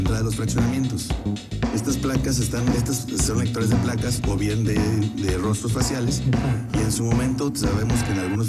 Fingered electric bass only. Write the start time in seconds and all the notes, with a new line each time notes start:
0.06 G#1
0.47 B1
0.59 F#2
1.11 muted fingered electric bass stroke
1.26 G#2
1.52 G#1
1.89 C2
2.15 C#2
2.56 B1
2.68 C#2
3.20 F#1
3.35 F#2
3.61 G#2
3.72 F#2
3.99 G1
4.24 G#1
4.66 B1
4.77 F#2
5.29 muted fingered electric bass stroke
5.44 G#2
5.70 G#1
6.07 C2
6.33 C#2
6.74 C#2
7.12 C#2
7.64 F#1
7.90 F#1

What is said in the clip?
entrada de los fraccionamientos. Estas placas están, estas son lectores de placas o bien de, de rostros faciales. Exacto. Y en su momento sabemos que en algunos